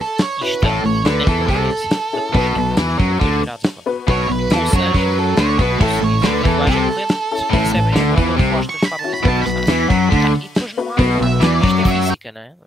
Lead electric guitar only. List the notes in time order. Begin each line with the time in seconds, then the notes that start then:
0.01 A4
0.22 C#5
0.42 B4
0.64 A4
0.86 C#5
1.07 B4
1.29 A4
1.50 A4
4.10 C#5
4.31 B4
4.54 A4
4.76 C#5
4.96 B4
5.19 A4
5.39 C#5
5.61 B4
5.82 A4
6.04 C#5
6.26 B4
6.47 A4
6.69 A4
8.69 C#6
8.85 B5
8.99 A5
9.14 B5
9.28 A5
9.42 B5
11.23 E5
11.44 D5
11.88 E5
12.10 G5